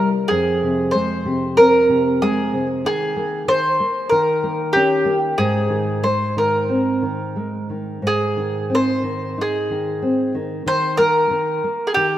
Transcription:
Already playing: nylon-string guitar C3 G3
0.28 nylon-string guitar F2, mandolin G#4
0.63 nylon-string guitar C3
0.91 nylon-string guitar G#3, mandolin C5
1.25 nylon-string guitar C3
1.57 nylon-string guitar C4, mandolin A#4
1.89 nylon-string guitar C3
2.22 nylon-string guitar G#3, mandolin G#4
2.53 nylon-string guitar C3
2.85 nylon-string guitar D#3, mandolin G#4
3.16 nylon-string guitar A#3
3.48 nylon-string guitar D#3, mandolin C5
3.80 nylon-string guitar A#3
4.09 nylon-string guitar D#3, mandolin A#4
4.44 nylon-string guitar A#3
4.73 nylon-string guitar C#4, mandolin G4
5.05 nylon-string guitar A#3
5.38 nylon-string guitar G#2, mandolin G#4
5.70 nylon-string guitar D#3
6.03 nylon-string guitar G#3, mandolin C5
6.37 nylon-string guitar D#3, mandolin A#4
6.69 nylon-string guitar C4
7.02 nylon-string guitar D#3
7.36 nylon-string guitar G#3
7.70 nylon-string guitar D#3
8.02 nylon-string guitar G#2
8.07 mandolin G#4
8.37 nylon-string guitar D#3
8.70 nylon-string guitar C4
8.75 mandolin C5
9.03 nylon-string guitar D#3
9.38 nylon-string guitar D#4, mandolin G#4
9.70 nylon-string guitar D#3
10.02 nylon-string guitar C4
10.35 nylon-string guitar D#3
10.66 nylon-string guitar D#3, mandolin C5
10.97 nylon-string guitar A#3, mandolin A#4
11.31 nylon-string guitar D#3
11.64 nylon-string guitar A#3
11.87 mandolin G#4
11.94 nylon-string guitar D#3, mandolin G4

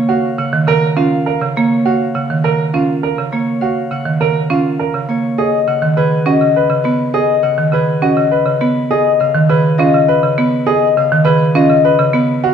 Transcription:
Already playing: harp A#4 C#5 F#5
0.09 grand piano F#4, harp F5
0.38 marimba C#3, harp F#5
0.53 marimba D#3
0.67 marimba C#3, harp A#4, grand piano A#4
0.96 marimba C#4, grand piano F4, harp F5
1.26 grand piano A#4
1.41 marimba C#3
1.56 marimba A#3, harp C#5
1.85 grand piano F#4, harp F5
2.14 marimba C#3, harp F#5
2.30 marimba D#3
2.44 marimba C#3, harp A#4, grand piano A#4
2.73 marimba C#4, grand piano F4, harp F5
3.03 grand piano A#4
3.18 marimba C#3
3.32 marimba A#3, harp C#5
3.61 grand piano F#4, harp F5
3.91 marimba C#3, harp F#5
4.05 marimba D#3
4.21 marimba C#3, grand piano A#4, harp A#4
4.50 marimba C#4, grand piano F4, harp F5
4.79 grand piano A#4
4.94 marimba C#3
5.09 marimba A#3, harp C#5
5.38 grand piano G#4, harp D#5
5.67 marimba C#3, harp F#5
5.82 marimba D#3
5.97 marimba C#3, harp G#4, grand piano B4
6.26 marimba C#4, grand piano F#4, harp D#5
6.41 marimba C#3
6.56 grand piano B4
6.70 marimba C#3
6.84 marimba B3, harp B4
7.14 grand piano G#4, harp D#5
7.43 marimba C#3, harp F#5
7.58 marimba D#3
7.72 marimba C#3, harp G#4, grand piano B4
8.02 marimba C#4, grand piano F#4, harp D#5
8.17 marimba C#3
8.31 grand piano B4
8.46 marimba C#3
8.61 marimba B3, harp B4
8.90 grand piano G#4, harp D#5
9.20 marimba C#3, harp F5
9.35 marimba D#3
9.49 marimba C#3, harp G#4, grand piano B4
9.78 marimba C#4, grand piano F4, harp D#5
9.94 marimba C#3
10.08 grand piano B4
10.23 marimba C#3
10.38 marimba B3, harp B4
10.66 grand piano G#4, harp D#5
10.97 marimba C#3, harp F5
11.12 marimba D#3
11.25 marimba C#3, harp G#4, grand piano B4
11.55 marimba C#4, grand piano F4, harp D#5
11.69 marimba C#3
11.85 grand piano B4
11.99 marimba C#3
12.13 marimba B3, harp B4
12.44 grand piano F#4, harp F5

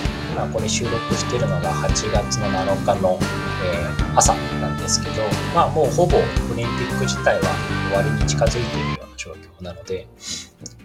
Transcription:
0.05 picked electric bass D2, overdriven electric guitar D3 A3 D4, kick, open hi-hat
0.32 picked electric bass D2, overdriven electric guitar D3 A3
0.58 picked electric bass F#1, overdriven electric guitar D3 A3, open hi-hat
0.85 overdriven electric guitar D3 A3 D4, oboe D5
1.10 picked electric bass G1, overdriven electric guitar G2 D3 G3, snare, open hi-hat
1.36 picked electric bass G1, overdriven electric guitar G2 D3, oboe A#4
1.62 picked electric bass D2, overdriven electric guitar G2 D3, oboe G4, open hi-hat
1.89 picked electric bass C2, overdriven electric guitar C3 G3 C4, oboe G4, kick
2.15 picked electric bass C2, overdriven electric guitar C3 G3, kick, open hi-hat
2.41 picked electric bass C2, overdriven electric guitar C3 G3 C4
2.56 snare
2.67 picked electric bass A1, overdriven electric guitar C3 G3, open hi-hat
2.94 overdriven electric guitar C3 G3
3.20 picked electric bass G1, overdriven electric guitar G2 D3 G3, oboe A#4, snare, open hi-hat
3.36 oboe G4
3.46 picked electric bass G1, overdriven electric guitar G2 D3 G3
3.61 oboe F4
3.73 picked electric bass D2, overdriven electric guitar G2 D3, oboe G4, open hi-hat
3.88 oboe A#4
3.99 picked electric bass D#2, overdriven electric guitar G2 D3, oboe A4, kick
4.25 picked electric bass D2, overdriven electric guitar D3 A3 D4, kick, open hi-hat
4.52 picked electric bass D2, overdriven electric guitar D3 A3
4.78 picked electric bass F#1, overdriven electric guitar D3 A3, open hi-hat
5.05 overdriven electric guitar D3 A3 D4
5.31 picked electric bass G1, overdriven electric guitar G2 D3 G3, snare, open hi-hat
5.58 picked electric bass G1, overdriven electric guitar G2 D3
5.84 picked electric bass A#1, overdriven electric guitar G2 D3, open hi-hat
6.10 picked electric bass C2, overdriven electric guitar C3 G3 C4, kick
6.36 picked electric bass C2, overdriven electric guitar C3 G3, kick, open hi-hat
6.63 picked electric bass C2, overdriven electric guitar C3 G3 C4, oboe C6
6.77 oboe A#5, snare
6.89 picked electric bass C2, overdriven electric guitar C3 G3, oboe G5, open hi-hat
7.04 oboe F5
7.16 overdriven electric guitar C3 G3, oboe C5
7.30 oboe A#4
7.42 picked electric bass G1, overdriven electric guitar G2 D3 G3, oboe G4, snare, open hi-hat
7.69 picked electric bass G1, overdriven electric guitar G2 D3 G3, oboe G4
7.94 picked electric bass D2, overdriven electric guitar G2 D3, open hi-hat
8.21 picked electric bass D2, overdriven electric guitar G2 D3, kick
8.46 picked electric bass D2, overdriven electric guitar D3 A3 D4, distorted electric guitar F#3, kick, crash
8.74 picked electric bass D2, overdriven electric guitar D3 A3, oboe C6

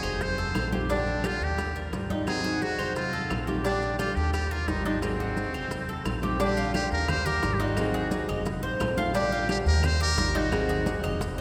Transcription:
Already playing: nylon-string guitar F#3 C4 D#4 G#4, muted trumpet G#4
0.03 upright bass F1, cuban tres C5, high bongo, high conga, claves, maracas
0.21 muted trumpet C5, muted nylon-string guitar stroke, high bongo, high conga, maracas
0.38 cuban tres A4, high conga, maracas
0.55 upright bass A#1, nylon-string guitar D#3 A3 C4 F4, high bongo, low bongo, high conga, claves, maracas
0.72 nylon-string guitar D#3 A3 C4 F4, cuban tres G4, high bongo, high conga, maracas
0.89 nylon-string guitar D3 G3 D4 G4, cuban tres D4, muted trumpet D4, high bongo, high conga, maracas
1.07 high conga, maracas
1.23 nylon-string guitar D3 G3 D4 G4, muted trumpet F4, cuban tres G4, high bongo, high conga, claves, maracas
1.41 upright bass D#2, muted trumpet G4, high conga, maracas
1.58 muted nylon-string guitar stroke, high bongo, high conga, claves, maracas
1.75 cuban tres A#4, high conga, maracas
1.92 upright bass G#1, nylon-string guitar D#3 G3 D#4 F4, high bongo, low bongo, high conga, maracas
2.10 nylon-string guitar G3 D#4 F4, cuban tres D#4, high conga, maracas
2.26 nylon-string guitar D#3 F#3 C4 D#4 G#4, muted trumpet G#4, high bongo, high conga, claves, maracas
2.44 cuban tres F#4, high bongo, high conga, maracas
2.61 nylon-string guitar F#3 C4 D#4 G#4, muted trumpet F#4, high bongo, high conga, maracas
2.79 upright bass F1, cuban tres C5, high bongo, high conga, claves, maracas
2.95 muted trumpet F4, muted nylon-string guitar stroke, high bongo, high conga, maracas
3.13 cuban tres A4, high conga, maracas
3.30 upright bass A#1, nylon-string guitar D#3 A3 C4 F4, high bongo, low bongo, high conga, claves, maracas
3.47 nylon-string guitar D#3 A3 C4 F4, cuban tres G4, high bongo, high conga, maracas
3.63 nylon-string guitar D3 G3 D4 G4, muted trumpet D4, cuban tres D4, high bongo, high conga, maracas
3.82 high conga, maracas
3.98 nylon-string guitar D3 G3 D4 G4, muted trumpet F4, cuban tres G4, high bongo, high conga, claves, maracas
4.16 upright bass D#2, muted trumpet G4, high conga, maracas
4.33 muted trumpet G4, muted nylon-string guitar stroke, high bongo, high conga, claves, maracas
4.51 muted trumpet F4, cuban tres A#4, high conga, maracas
4.68 upright bass G#1, nylon-string guitar D#3 G3 D#4 F4, muted trumpet D#4, high bongo, low bongo, high conga, maracas
4.85 nylon-string guitar G3 D#4 F4, muted trumpet D4, cuban tres D#4, high conga, maracas
5.02 nylon-string guitar D#3 F#3 C4 D#4 G#4, muted trumpet C4, high bongo, high conga, claves, maracas
5.19 cuban tres F#4, high bongo, high conga, maracas
5.36 nylon-string guitar F#3 C4 D#4 G#4, high bongo, high conga, maracas
5.54 upright bass F1, cuban tres C5, high bongo, high conga, claves, maracas
5.71 muted nylon-string guitar stroke, high bongo, high conga, maracas
5.89 cuban tres A4, high conga, maracas
6.04 upright bass A#1, nylon-string guitar D#3 A3 C4 F4, high bongo, low bongo, high conga, claves, maracas
6.22 nylon-string guitar D#3 A3 C4 F4, cuban tres G4, high bongo, high conga, maracas
6.39 nylon-string guitar D3 G3 D4 G4, cuban tres D4, muted trumpet G4, high bongo, high conga, maracas
6.57 cuban tres F4, high bongo, high conga, maracas
6.74 nylon-string guitar D3 G3 D4 G4, muted trumpet G4, high bongo, high conga, claves, maracas
6.91 upright bass D#2, muted trumpet A#4, high bongo, high conga, maracas
7.08 muted trumpet C5, muted nylon-string guitar stroke, high bongo, high conga, low conga, claves, maracas
7.26 cuban tres G4, muted trumpet A#4, high conga, low conga, maracas
7.42 upright bass G#1, nylon-string guitar D#3 G3 D#4 F4, high bongo, low bongo, high conga, maracas
7.54 muted trumpet G4
7.59 nylon-string guitar G3 D#4 F4, cuban tres D#4, muted trumpet F#4, high bongo, maracas
7.77 nylon-string guitar D#3 F#3 C4 D#4 G#4, high bongo, high conga, claves, maracas
7.94 cuban tres G#4, high bongo, high conga
8.11 nylon-string guitar F#3 C4 D#4 G#4, high bongo, high conga, maracas
8.28 upright bass F1, cuban tres D#5, high bongo, high conga, claves, maracas
8.45 muted nylon-string guitar stroke, high bongo, high conga, maracas
8.63 upright bass A1, cuban tres C5, high bongo, high conga
8.79 upright bass A#1, nylon-string guitar D#3 A3 C4 F4, high bongo, low bongo, high conga, claves, maracas
8.97 nylon-string guitar D#3 A3 C4 F4, cuban tres F4, high conga, maracas
9.13 nylon-string guitar D3 G3 D4 G4, cuban tres D4, muted trumpet G4, high bongo, high conga, maracas
9.32 cuban tres F4, high bongo, high conga
9.48 nylon-string guitar D3 G3 D4 G4, muted trumpet G4, high bongo, high conga, claves, maracas
9.66 upright bass D#2, muted trumpet A#4, high bongo, high conga, maracas
9.82 muted trumpet C5, muted nylon-string guitar stroke, high bongo, high conga, low conga, claves, maracas
10.00 cuban tres G4, muted trumpet A#4, high conga, maracas
10.17 upright bass G#1, nylon-string guitar D#3 G3 D#4 F4, high bongo, low bongo, high conga, maracas
10.34 nylon-string guitar G3 D#4 F4, cuban tres D#4, muted trumpet F#4, high bongo, maracas
10.51 nylon-string guitar D#3 F#3 C4 D#4 G#4, high bongo, high conga, claves, maracas
10.69 cuban tres G#4, high bongo, high conga, maracas
10.85 nylon-string guitar F#3 C4 D#4 G#4, high bongo, high conga, maracas
11.03 upright bass F1, cuban tres D#5, high bongo, high conga, claves, maracas
11.20 muted nylon-string guitar stroke, high bongo, high conga, maracas

